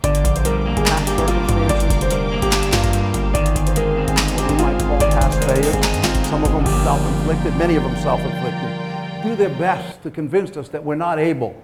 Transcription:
0.04 0.24 G1 loud
0.04 1.07 D3 loud
0.04 3.32 A#4 medium
0.04 0.34 D5 medium
0.04 6.62 F5 medium
0.04 3.32 G5 medium
0.04 3.32 D6 medium
0.04 kick loud
0.04 closed hi-hat medium
0.15 closed hi-hat medium
0.24 0.75 A#1 loud
0.24 kick loud
0.24 closed hi-hat medium
0.36 0.44 C5 medium
0.36 closed hi-hat medium
0.45 1.27 G3 loud
0.45 0.75 A#4 medium
0.45 closed hi-hat medium
0.66 1.06 A#3 medium
0.77 1.17 G1 loud
0.77 0.85 G#4 medium
0.77 kick medium
0.77 closed hi-hat medium
0.86 1.90 D4 loud
0.86 snare loud
0.86 clap medium
0.86 closed hi-hat medium
0.97 closed hi-hat medium
1.07 2.11 A#3 medium
1.07 1.24 G4 medium
1.07 closed hi-hat medium
1.18 1.47 G1 loud
1.18 kick loud
1.18 closed hi-hat medium
1.28 2.10 G3 medium
1.28 1.67 F4 medium
1.28 closed hi-hat medium
1.49 1.69 G2 loud
1.49 kick medium
1.49 closed hi-hat medium
1.69 1.89 G1 loud
1.69 2.73 D3 loud
1.69 1.99 D5 loud
1.69 kick loud
1.69 closed hi-hat medium
1.80 closed hi-hat medium
1.90 2.40 F1 loud
1.90 kick loud
1.90 closed hi-hat medium
2.01 2.10 C5 medium
2.01 closed hi-hat medium
2.11 2.93 G3 loud
2.11 2.40 A#4 medium
2.11 closed hi-hat medium
2.32 2.72 A#3 medium
2.42 2.72 G1 loud
2.42 2.71 G4 medium
2.42 kick medium
2.42 closed hi-hat medium
2.52 3.35 D4 loud
2.52 snare loud
2.52 clap medium
2.52 closed hi-hat medium
2.63 closed hi-hat medium
2.72 3.13 G2 loud
2.72 3.35 A#3 medium
2.72 3.31 F4 medium
2.72 kick loud
2.72 snare loud
2.72 clap medium
2.72 closed hi-hat medium
2.84 kick loud
2.84 closed hi-hat medium
2.93 3.35 G3 loud
2.93 closed hi-hat medium
3.14 3.34 G1 loud
3.14 kick loud
3.14 closed hi-hat medium
3.34 3.55 G1 loud
3.34 4.38 D#3 loud
3.34 6.63 C5 medium
3.34 3.64 D5 loud
3.34 6.63 G#5 medium
3.34 kick loud
3.34 closed hi-hat medium
3.46 closed hi-hat medium
3.55 4.06 G1 loud
3.55 kick loud
3.55 closed hi-hat medium
3.67 3.75 C5 medium
3.67 closed hi-hat medium
3.76 4.58 G#3 medium
3.76 4.06 A#4 medium
3.76 closed hi-hat medium
3.97 4.37 C4 medium
4.08 4.48 G1 loud
4.08 4.16 G#4 medium
4.08 kick medium
4.08 closed hi-hat medium
4.17 5.21 D#4 medium
4.17 snare loud
4.17 clap medium
4.17 closed hi-hat medium
4.28 closed hi-hat medium
4.38 5.42 C4 medium
4.38 4.55 G4 medium
4.38 closed hi-hat medium
4.49 4.78 G1 loud
4.49 kick loud
4.49 closed hi-hat medium
4.59 5.40 G#3 medium
4.59 4.98 F4 medium
4.59 closed hi-hat medium
4.80 5.00 G1 loud
4.80 kick medium
4.80 closed hi-hat medium
5.00 5.20 G1 loud
5.00 6.04 D#3 loud
5.00 5.30 D5 loud
5.00 kick loud
5.00 closed hi-hat medium
5.11 closed hi-hat medium
5.21 5.71 F1 loud
5.21 kick loud
5.21 closed hi-hat medium
5.32 5.40 C5 medium
5.32 closed hi-hat medium
5.41 6.23 G#3 medium
5.41 5.71 A#4 medium
5.41 closed hi-hat medium
5.49 closed hi-hat medium
5.56 closed hi-hat soft
5.62 6.03 C4 loud
5.62 open hi-hat medium
5.73 5.96 G1 loud
5.73 6.02 G#4 medium
5.73 kick medium
5.73 closed hi-hat medium
5.83 6.66 D#4 loud
5.83 snare loud
5.83 clap medium
5.83 closed hi-hat medium
5.94 6.03 G2 loud
5.94 closed hi-hat medium
6.04 6.44 G1 loud
6.04 6.66 C4 medium
6.04 6.62 F4 medium
6.04 kick loud
6.04 snare loud
6.04 clap medium
6.04 closed hi-hat medium
6.15 kick loud
6.15 closed hi-hat medium
6.24 6.66 G#3 medium
6.24 closed hi-hat medium
6.45 6.65 F1 loud
6.45 kick medium
6.45 closed hi-hat medium
6.60 9.92 D3 medium
6.64 8.27 G1 loud
6.64 9.92 F3 medium
6.64 9.92 F4 medium
6.64 7.86 G4 medium
6.64 9.92 A#4 medium
6.64 9.92 D5 medium
6.64 9.92 G5 medium
6.64 kick loud
6.64 crash medium
6.68 9.92 G3 medium
6.72 9.92 A#3 loud

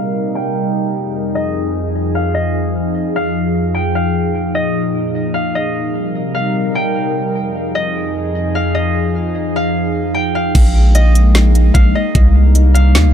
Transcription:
0.00 0.93 C3 medium
0.00 0.93 G3 medium
0.00 4.11 D#4 medium
0.00 0.93 A#4 medium
0.00 0.94 D#5 medium
0.00 1.61 F5 medium
0.35 1.91 G5 medium
0.95 4.12 F2 medium
0.95 5.71 F3 medium
0.95 5.71 G#4 medium
1.35 2.34 D#5 medium
2.15 3.15 F5 medium
2.35 4.13 D#5 medium
3.16 3.95 F5 medium
3.74 5.30 G5 medium
3.95 5.34 F5 medium
4.15 5.73 A#2 medium
4.15 5.73 D#4 medium
4.55 5.55 D#5 medium
5.34 6.34 F5 medium
5.55 7.34 D#5 medium
5.75 7.33 C3 medium
5.75 7.33 G3 medium
5.75 7.33 D#4 medium
5.75 7.34 A#4 medium
6.35 8.01 F5 medium
6.75 8.31 G5 medium
7.35 10.52 F2 medium
7.35 10.52 F3 medium
7.35 10.52 D#4 medium
7.35 10.52 G#4 medium
7.75 8.74 D#5 medium
8.55 9.56 F5 medium
8.75 10.53 D#5 medium
9.56 10.35 F5 medium
10.14 11.70 G5 medium
10.35 11.74 F5 medium
10.55 11.71 A#1 loud
10.55 12.14 G#3 medium
10.55 12.13 A#3 medium
10.55 13.13 D#4 medium
10.55 kick loud
10.55 closed hi-hat medium
10.55 crash medium
10.95 11.95 D#5 medium
10.95 closed hi-hat medium
11.15 closed hi-hat medium
11.35 snare loud
11.35 closed hi-hat medium
11.55 closed hi-hat medium
11.74 11.94 A#1 loud
11.74 12.74 F5 medium
11.74 kick medium
11.74 closed hi-hat medium
11.95 13.13 D#5 medium
12.15 12.96 C2 loud
12.15 13.13 C3 medium
12.15 13.13 G3 medium
12.15 13.13 A#3 medium
12.15 kick loud
12.15 closed hi-hat medium
12.55 closed hi-hat medium
12.74 13.13 F5 medium
12.74 closed hi-hat medium
12.95 13.06 D#2 loud
12.95 snare loud
12.95 closed hi-hat medium
13.05 13.13 C2 loud

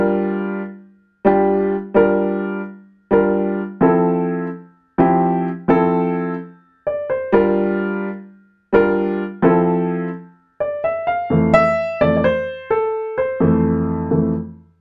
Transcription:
0.00 0.60 G3 medium
0.00 0.60 D4 medium
0.00 0.61 F4 medium
0.00 0.61 A#4 medium
1.25 1.73 G3 medium
1.25 1.74 D4 medium
1.25 1.74 F4 medium
1.25 1.74 G4 medium
1.94 2.59 G3 medium
1.94 2.60 D4 medium
1.94 2.60 F4 medium
1.94 2.60 A#4 medium
3.11 3.60 G3 medium
3.11 3.60 D4 medium
3.11 3.60 F4 medium
3.11 3.61 A#4 medium
3.81 4.46 F3 medium
3.81 4.46 C4 medium
3.81 4.46 E4 medium
3.81 4.47 A4 medium
4.98 5.47 F3 medium
4.98 5.47 C4 medium
4.98 5.47 E4 medium
4.98 5.48 G4 medium
5.68 6.33 F3 medium
5.68 6.33 C4 medium
5.68 6.34 E4 medium
5.68 6.34 A4 medium
6.87 7.09 D5 medium
7.10 7.54 C5 medium
7.32 8.07 G3 loud
7.32 8.08 D4 medium
7.32 8.08 F4 medium
7.32 8.08 A#4 medium
8.73 9.21 G3 medium
8.73 9.22 D4 medium
8.73 9.22 F4 medium
8.73 9.22 A#4 loud
9.42 10.07 F3 medium
9.42 10.07 C4 medium
9.42 10.08 E4 medium
9.42 10.08 A4 medium
10.60 10.82 D5 medium
10.84 11.06 E5 medium
11.07 11.51 F5 medium
11.30 11.61 F2 medium
11.30 11.61 E3 soft
11.30 11.62 A3 medium
11.54 12.02 E5 loud
12.01 12.21 F2 soft
12.01 12.22 E3 soft
12.01 12.22 A3 medium
12.01 12.15 D5 medium
12.17 12.24 D5 medium
12.24 12.72 C5 medium
12.70 13.18 A4 medium
13.18 13.61 C5 medium
13.40 14.09 F2 medium
13.40 14.09 E3 medium
13.40 14.10 A3 medium
14.11 14.32 F2 soft
14.11 14.32 E3 soft
14.11 14.32 A3 soft

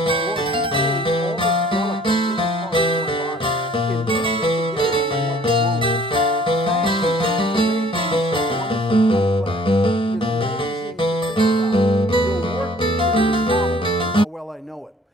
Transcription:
0.06 0.30 E3 medium
0.06 0.37 C#5 medium
0.06 0.39 G5 loud
0.36 0.62 D3 medium
0.36 0.46 A5 medium
0.46 0.55 G5 medium
0.53 0.63 F5 medium
0.64 0.73 G5 medium
0.72 0.96 C#3 medium
0.72 1.40 E5 loud
0.76 1.37 G4 medium
1.06 1.29 E3 medium
1.38 1.62 F3 medium
1.38 2.03 F4 medium
1.38 1.97 D5 loud
1.72 1.96 G3 medium
2.05 2.29 A3 medium
2.05 2.74 C5 medium
2.09 2.71 E4 medium
2.38 2.63 F3 medium
2.72 2.97 E3 medium
2.72 3.38 G4 medium
2.72 3.31 E5 loud
3.08 3.32 D3 medium
3.40 3.65 C3 medium
3.40 4.06 F4 medium
3.40 3.99 D5 medium
3.74 3.98 A#2 medium
4.07 4.32 A2 medium
4.07 4.16 C#5 medium
4.15 4.22 D5 medium
4.24 4.74 E4 medium
4.24 4.77 C#5 medium
4.43 4.67 E3 medium
4.77 5.01 D3 medium
4.77 4.84 A4 medium
4.84 4.90 A#4 medium
4.92 5.42 C#4 medium
4.92 5.45 A4 medium
5.11 5.35 C#3 medium
5.44 5.93 A#2 medium
5.44 5.77 A#4 medium
5.44 5.74 F5 loud
5.81 6.12 G4 medium
5.81 6.09 E5 medium
6.11 6.37 D3 medium
6.11 6.81 F4 medium
6.11 6.84 D5 medium
6.47 6.64 E3 medium
6.66 6.83 F3 medium
6.83 7.00 G3 medium
6.83 7.18 E4 medium
6.83 7.21 C5 medium
7.02 7.19 E3 medium
7.20 7.37 F3 medium
7.20 7.58 A#4 medium
7.25 7.56 D4 medium
7.38 7.55 G3 medium
7.55 7.82 A3 medium
7.55 7.92 C#4 medium
7.55 7.89 A4 medium
7.93 8.11 F3 medium
7.93 8.33 C#5 medium
7.97 8.31 E4 medium
8.12 8.31 E3 medium
8.32 8.51 D3 medium
8.32 10.98 F4 medium
8.32 11.01 D5 medium
8.50 8.69 C3 medium
8.70 8.89 A#2 medium
8.90 9.08 A2 medium
9.10 9.37 G2 medium
9.46 9.65 F2 medium
9.66 9.84 G2 medium
9.84 10.12 A2 medium
10.21 10.40 A#2 medium
10.41 10.60 C3 medium
10.59 10.88 D3 medium
10.99 11.27 E3 medium
11.22 11.39 D5 medium
11.36 11.66 A2 soft
11.36 14.10 A3 soft
11.36 12.00 C5 medium
11.73 12.02 G2 soft
12.09 12.38 E2 soft
12.09 12.81 B4 medium
12.43 12.71 F2 soft
12.79 13.07 E2 soft
12.79 12.97 A4 medium
12.99 13.15 F4 medium
13.14 13.41 D2 soft
13.14 13.32 G4 medium
13.33 13.49 F4 medium
13.47 13.74 E2 soft
13.47 13.82 G4 medium
13.82 14.08 F2 soft
13.82 14.00 A4 medium
14.00 14.16 F4 medium
14.15 14.25 G#2 medium
14.15 14.25 D4 soft
14.15 14.25 G#4 medium

